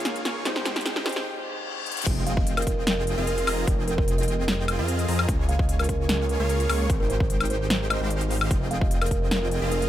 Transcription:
Already playing: C#2 C#3 G#3 A#3 C#4 F4 G#4 C#5 F5, riser
0.00 closed hi-hat
0.05 snare, closed hi-hat
0.16 closed hi-hat
0.25 C#2 A#3 F4 G#4 C#5 C#6, snare, closed hi-hat
0.43 G#1 G#3 C4 D#4 G4 C5 G5, snare, closed hi-hat
0.56 snare
0.65 snare, closed hi-hat
0.76 snare, closed hi-hat
0.81 closed hi-hat
0.86 snare, closed hi-hat
0.96 snare
1.04 G#3 C4 D#4 G4 C5, snare, closed hi-hat
1.09 closed hi-hat
1.12 snare, closed hi-hat
1.26 reverse cymbal
1.86 closed hi-hat
1.92 closed hi-hat
1.97 closed hi-hat
2.02 closed hi-hat
2.06 F1 C4 F4 G#4 D#5 G5, kick, closed hi-hat, crash, impact
2.27 F5, closed hi-hat
2.37 D#5, kick
2.47 closed hi-hat
2.57 A#4, closed hi-hat, high woodblock
2.62 closed hi-hat
2.67 kick, closed hi-hat
2.87 A#4, snare, closed hi-hat
3.07 closed hi-hat
3.18 F1 C4 F4 G#4 D#5 F5
3.27 A#4, closed hi-hat
3.38 A#4, closed hi-hat
3.47 F1 C4 F4 G#4 D#5 A#5, open hi-hat, high woodblock
3.67 F1 C4 F4 G#4 D#5 G5, kick, closed hi-hat
3.88 A#4, closed hi-hat
3.98 A#4, kick
4.08 closed hi-hat
4.18 D#5, closed hi-hat
4.23 closed hi-hat
4.28 D#5, closed hi-hat
4.48 snare, closed hi-hat
4.68 closed hi-hat, high woodblock
4.79 F2 C4 F4 G#4 D#5 F5
4.88 closed hi-hat
4.99 closed hi-hat
5.08 F2 C4 F4 G#4 D#5 A#5, open hi-hat
5.19 high woodblock
5.29 C#2 A#3 F4 G#4 C#5 G#5, kick, closed hi-hat
5.49 F5, closed hi-hat
5.59 D#5, kick
5.69 closed hi-hat
5.79 A#4, closed hi-hat, high woodblock
5.84 closed hi-hat
5.89 kick, closed hi-hat
6.09 A#4, snare, closed hi-hat
6.29 closed hi-hat
6.40 C#2 A#3 F4 G#4 A#4 C#5 F5
6.49 closed hi-hat
6.60 closed hi-hat
6.70 C#2 A#3 F4 G#4 C#5 C#6, open hi-hat, high woodblock
6.90 G#1 G#3 D#4 G4 C5 G5, kick, closed hi-hat
7.00 A#4
7.10 C5, closed hi-hat
7.20 kick
7.30 closed hi-hat
7.40 closed hi-hat, high woodblock
7.45 closed hi-hat
7.50 C5, closed hi-hat
7.70 snare, closed hi-hat
7.90 D#5, closed hi-hat, high woodblock
8.01 G#1 G#3 D#4 G4 C5 F5
8.10 closed hi-hat
8.21 closed hi-hat
8.31 open hi-hat
8.41 high woodblock
8.51 F1 C4 F4 G#4 D#5 G5, kick, closed hi-hat
8.71 F5, closed hi-hat
8.81 D#5, kick
8.91 closed hi-hat
9.01 A#4, closed hi-hat, high woodblock
9.06 closed hi-hat
9.11 A#4, kick, closed hi-hat
9.31 A#4, snare, closed hi-hat
9.51 closed hi-hat
9.62 F1 C4 F4 G#4 D#5 F5
9.72 A#4, closed hi-hat
9.82 A#4, closed hi-hat

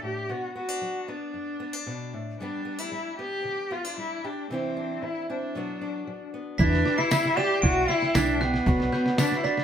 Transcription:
Already playing: B3 D4 E4
0.02 A2 G4
0.29 B2 B3 F#4
0.55 B3 F#4
0.69 D4
0.81 F#3
1.08 B3 D4
1.34 F#2
1.60 B3
1.73 D4
1.86 B2
2.13 A2
2.40 G2 G3 B3 D4 G4
2.65 B3
2.79 D4 E4
2.92 G3
3.19 B3 G4
3.45 D3
3.71 B3 F4
3.85 D4
3.98 G3 E4
4.24 D4 G4
4.50 C3 E3 C4 D4 E4
4.77 D4
5.02 E3 E4
5.30 C4 D4
5.55 B2 F#3 B3 D4 F#4
5.81 D4
6.07 F#3
6.34 B3
6.58 E2 B2 E3 G3 D4 E4 B4 D5 G5 B6, kick, snare
6.73 snare
6.85 G4, snare
6.98 E4 C7, snare
7.10 E3 G3 D4 E4, snare, tambourine
7.25 snare
7.37 E3 G3 D4 E4 G4 D5 E7, snare
7.62 B1 E4 F#4 D7, kick, snare
7.88 E3 G3 D4 E4 E5 C7, snare
8.02 snare
8.14 B1 E3 G3 D4 E4 B6, snare, tambourine
8.41 B3 G4 F#6, snare
8.54 snare
8.66 B1 B2 F#3 B3 D4 F#4 B5, kick, snare
8.80 snare
8.92 B3 B4 G6, snare
9.06 snare
9.18 F#3 B3 D4 F#4 B6, snare, tambourine
9.32 snare
9.37 E4 C7
9.44 B3 D4 F#4 D5 B6, snare
9.57 snare

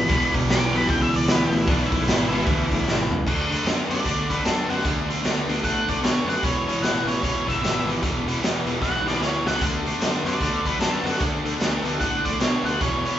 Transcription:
Already playing: E3 B5
0.08 E1 E2 B2 E3, kick, open hi-hat
0.34 E1, kick, open hi-hat
0.48 B1 D6, snare, open hi-hat
0.72 B1 E2 B2 E3, open hi-hat
0.78 B5
0.88 C#2 G5, kick, open hi-hat
1.02 E5
1.11 C#2, open hi-hat
1.16 D5
1.27 D2, snare, open hi-hat
1.31 B4
1.45 G4
1.51 D2, open hi-hat
1.56 E4
1.67 B1 E2 B2 E3 D4, kick, open hi-hat
1.83 E4
1.91 B1, kick, open hi-hat
2.06 G#1, snare, open hi-hat
2.31 G#1 B2 E3, open hi-hat
2.35 E2
2.46 D2, kick, open hi-hat
2.71 D2, kick, open hi-hat
2.84 G#1, snare
3.10 C#2, floor tom
3.25 D2 D3 A3 D4, kick, crash
3.50 D3 A3 D4, closed hi-hat
3.65 F#2 D3 A3 D4, snare, closed hi-hat
3.89 F#2 D3 A3 D4 D5, closed hi-hat
4.05 D2 D3 A3 D4, kick, closed hi-hat
4.29 D2 D3 A3 D4 B4, kick, closed hi-hat
4.44 F#2 D3 A3 D4 A4, snare, closed hi-hat
4.68 F#2 D3 A3 D4 F#4, closed hi-hat
4.79 snare
4.84 D2 D3 A3 D4, kick, closed hi-hat
5.06 D2 D3 A3 D4, closed hi-hat
5.22 D2 D3 A3, snare, closed hi-hat
5.26 D4
5.46 D2 D3 A3 D4, closed hi-hat
5.63 A2 D3 A3 D4 F#5, kick, closed hi-hat
5.88 A2 D3 A3 D4 D5, kick, closed hi-hat
6.01 B2 D3 A3 C#5, snare, closed hi-hat
6.05 D4
6.25 F#2 D3 A3 F#5
6.29 D4, closed hi-hat
6.42 E1 E2 B2 E3 C#5, kick, closed hi-hat
6.68 E2 B2 E3 C#5, closed hi-hat
6.81 A1 E2 B2 F#5, snare, closed hi-hat
6.85 E3
7.05 A1 E2 B2 E3 C#5, closed hi-hat
7.22 E1 E2 B2 E3 C#5, kick, closed hi-hat
7.46 E1 E2 B2 E3 E5, kick, closed hi-hat
7.60 G#1 E2 B2 E3, closed hi-hat
7.65 snare
7.84 G#1 E2 B2 E3
7.89 closed hi-hat
8.02 E1 E2 B2 E3, kick, closed hi-hat
8.24 E1 E2 B2 E3, closed hi-hat
8.40 E1 E2 B2 E3, closed hi-hat
8.44 snare
8.65 E1 E2 B2 E3, closed hi-hat
8.81 B1 E2 B2 E3 F#5, kick, snare
9.03 B1 E2 B2 E3, snare
9.08 D5
9.18 D2 E2, snare
9.22 B2 E3 C#5
9.44 C#2 E2 B2 E3 F#5, snare
9.61 D2 D3 A3 D4, kick, closed hi-hat
9.86 D3 A3 D4, closed hi-hat
9.99 F#2 D3 A3, snare, closed hi-hat
10.03 D4
10.24 F#2 D3 A3 D4 D5, closed hi-hat
10.40 D2 D3 A3 D4, kick, closed hi-hat
10.65 D2 D3 A3 D4 B4, kick, closed hi-hat
10.79 F#2 D3 A3 D4 A4, snare, closed hi-hat
11.04 F#2 D3 A3 D4 F#4, closed hi-hat
11.14 snare
11.19 D2 D3 A3 D4, kick, closed hi-hat
11.45 D2 D3 A3 D4, closed hi-hat
11.60 D2 D3 A3 D4, snare, closed hi-hat
11.84 D2 D3 A3 D4, closed hi-hat
12.00 A2 D3 A3 D4 F#5, kick, closed hi-hat
12.25 A2 D3 A3 D4 D5, kick, closed hi-hat
12.40 B2 D3 A3 D4 C#5, snare, closed hi-hat
12.64 D2 D3 A3 D4 F#5, closed hi-hat
12.80 E1 E2 B2 E3 C#5, kick, closed hi-hat
13.05 E2 B2 E3 C#5, closed hi-hat

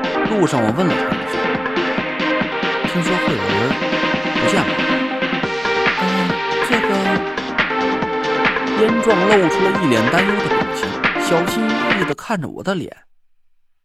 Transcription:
Already playing: C3 A#3 C4 D#4, riser
0.04 C5, snare, open hi-hat
0.14 D#4 G4, closed hi-hat
0.25 C4, kick, snare, closed hi-hat
0.36 C4, closed hi-hat
0.47 open hi-hat
0.58 C5, closed hi-hat
0.68 D4, kick, closed hi-hat
0.79 A#3 C4 A4, closed hi-hat
0.90 C5, snare, open hi-hat
1.01 closed hi-hat
1.12 C4 A4, kick, snare, closed hi-hat
1.22 closed hi-hat
1.33 F4, open hi-hat
1.44 C5, snare, closed hi-hat
1.55 C5, kick, closed hi-hat
1.66 cross-stick, closed hi-hat
1.76 F4, snare, open hi-hat
1.87 open hi-hat
1.98 C4 D#4 C5, kick, snare, closed hi-hat
2.09 C4, closed hi-hat
2.20 D#4 C5, snare, open hi-hat
2.30 C5, closed hi-hat
2.41 D4, kick, snare, closed hi-hat
2.52 C4 G4 A#4, closed hi-hat
2.63 snare, open hi-hat
2.74 closed hi-hat
2.84 C4 D#4 C5, kick, snare, closed hi-hat
2.95 C4, closed hi-hat
3.06 D#4 C5, snare, open hi-hat
3.17 C5, closed hi-hat
3.27 D4, kick, snare, closed hi-hat
3.38 C4 G4 A#4, closed hi-hat
3.49 snare, open hi-hat
3.60 closed hi-hat
3.71 C4 D#4 C5, kick, snare, closed hi-hat
3.81 C4, snare, closed hi-hat
3.92 D#4 C5, snare, open hi-hat
4.03 C5, snare, closed hi-hat
4.14 C4 D#4 C5, kick, snare, closed hi-hat
4.25 C4, snare, closed hi-hat
4.35 D#4 C5, snare, open hi-hat
4.46 C5, snare
4.57 C4 D#4 C5, kick, snare, closed hi-hat
4.68 C4, snare, closed hi-hat
4.79 C4 D#4 C5, snare, open hi-hat
4.89 C4, snare, closed hi-hat
5.00 C4
5.11 C4
5.22 C4, snare
5.32 C4, snare
5.43 C3 D#3 G3 A#3 G4 A#4, kick, closed hi-hat, crash, downlifter, shaker
5.54 closed hi-hat, shaker
5.65 C2 G4 A#4, cross-stick, open hi-hat, shaker
5.76 C2, closed hi-hat, shaker
5.86 kick, clap, closed hi-hat, shaker
5.97 C4 A4, closed hi-hat
6.08 C2, open hi-hat, shaker
6.19 C2, closed hi-hat, shaker
6.30 G4 A#4, kick, closed hi-hat, shaker
6.40 closed hi-hat
6.51 G1, open hi-hat, shaker
6.62 G1, cross-stick, clap, shaker
6.73 C4 A4, kick, clap, closed hi-hat, shaker
6.84 cross-stick, closed hi-hat, shaker
6.94 C2, open hi-hat, shaker
7.05 C2 D#4 G4, closed hi-hat, shaker
7.16 kick, closed hi-hat, shaker
7.27 closed hi-hat, shaker
7.38 C2, cross-stick, open hi-hat, shaker
7.48 C2, closed hi-hat, shaker
7.59 kick, clap, closed hi-hat, shaker
7.70 C4 A4, closed hi-hat
7.81 C2, open hi-hat, shaker
7.91 C2, closed hi-hat, shaker
8.02 C4 A4, kick, closed hi-hat, shaker
8.13 closed hi-hat
8.24 G1, open hi-hat, shaker
8.35 G1, closed hi-hat, shaker
8.45 kick, clap, closed hi-hat, shaker
8.56 cross-stick, closed hi-hat, shaker
8.67 C2, open hi-hat, shaker
8.78 C2, closed hi-hat, shaker
8.89 D#4 C5, kick, closed hi-hat, shaker
8.99 closed hi-hat, shaker
9.10 C2 D#4 C5, cross-stick, open hi-hat, shaker
9.21 C2, closed hi-hat, shaker
9.32 kick, clap, closed hi-hat, shaker
9.43 G4 A#4, closed hi-hat
9.53 C2, open hi-hat, shaker
9.64 C2, closed hi-hat, shaker
9.75 D#4 C5, kick, closed hi-hat, shaker
9.86 closed hi-hat
9.97 G1, open hi-hat, shaker
10.07 G1, cross-stick, clap, closed hi-hat, shaker
10.18 G4 A#4, kick, clap, closed hi-hat, shaker
10.29 cross-stick, closed hi-hat, shaker
10.40 C2, open hi-hat, shaker
10.50 C2 C4 A4, closed hi-hat, shaker
10.61 kick, closed hi-hat, shaker
10.72 closed hi-hat, shaker
10.83 C2, cross-stick, open hi-hat, shaker
10.94 C2, closed hi-hat, shaker
11.04 kick, clap, closed hi-hat, shaker
11.15 D4 F4, closed hi-hat
11.26 C2, open hi-hat, shaker
11.37 C2, closed hi-hat, shaker
11.48 D4 F4, kick, closed hi-hat, shaker
11.58 closed hi-hat
11.69 G1, open hi-hat, shaker
11.80 G1, closed hi-hat, shaker
11.91 kick, clap, closed hi-hat, shaker
12.02 cross-stick, closed hi-hat, shaker

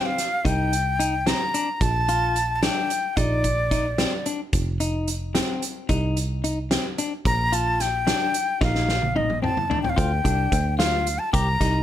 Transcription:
Already playing: C4
0.06 F5
0.18 snare, closed hi-hat
0.45 C2 D#4 G5, kick, closed hi-hat
0.73 closed hi-hat
0.99 D#4, closed hi-hat
1.26 C4 A#5, snare, closed hi-hat
1.54 D4, closed hi-hat
1.81 A#1 A5, kick, closed hi-hat
2.08 F4, closed hi-hat
2.36 closed hi-hat
2.56 A5
2.63 D4 G5, snare, closed hi-hat
2.90 closed hi-hat
3.17 A#1 D#4 D5, kick, closed hi-hat
3.44 kick, closed hi-hat
3.71 D#4, kick, snare, closed hi-hat
3.98 C4, snare, closed hi-hat
4.26 D4, closed hi-hat
4.53 F1, kick, closed hi-hat
4.80 D#4, closed hi-hat
5.08 closed hi-hat
5.35 C4, snare, closed hi-hat
5.62 closed hi-hat
5.89 C2 D#4, kick, closed hi-hat
6.17 closed hi-hat
6.44 D#4, closed hi-hat
6.71 C4, snare, closed hi-hat
6.98 D4, closed hi-hat
7.25 A#1 A#5, kick, closed hi-hat
7.52 F4 A5, closed hi-hat
7.80 G5, snare, closed hi-hat
8.07 D4, snare, closed hi-hat
8.34 closed hi-hat
8.61 A#1 D#4 F5, kick, snare
8.75 snare
8.89 snare
9.02 high tom
9.16 D#4 D#5, mid tom
9.30 mid tom
9.42 C4 A5, mid tom
9.57 mid tom
9.70 D4, floor tom
9.83 G5, floor tom
9.89 F5
9.96 D2 F4 G5, kick, closed hi-hat
10.24 C2 D4, kick, closed hi-hat
10.52 D2, kick, closed hi-hat
10.78 F4 F5, snare, closed hi-hat
11.07 closed hi-hat
11.19 A5
11.33 C2 G4 A#5, kick, closed hi-hat
11.60 C2 D#4, kick, snare, closed hi-hat

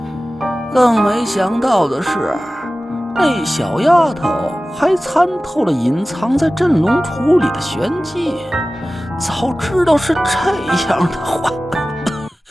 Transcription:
Already playing: D#2
0.14 A#2
0.41 A#3 D5 G5 A#5 D6
0.72 D4
0.97 D#4 D#5 G#5 C6 D#6
1.26 G4
1.51 A#4
1.79 G4
2.06 D#4 G5 C6 D#6 G6
2.33 D4
2.63 A#3
2.89 A#2
3.16 D#2 F5 A#5 D6 F6
3.43 D#3
3.71 F3
3.98 C4
4.23 D#4 D#5 G#5 C6 D#6
4.51 G#4
4.79 F4
5.06 C5
5.31 G#4
5.58 D#4
5.85 C4
6.10 F3
6.36 G#1
6.61 D#2
6.87 D#3 F5 A#5 D6 F6
7.16 C4
7.41 D4 G5 C6 D#6 G6
7.71 G#4
7.99 D#4
8.26 C5
8.52 A#1 A#5 E6 G6 A#6
8.82 F2
9.10 E3
9.36 A#3
9.63 C2
9.89 G2
10.15 F#3 F#5 B5 D6 F#6
10.43 B3
10.68 E4 G5 C6 E6 G6
10.95 F#4
11.22 E4
11.49 B4
11.75 D2 A5 D6 F#6 A6
12.02 A2

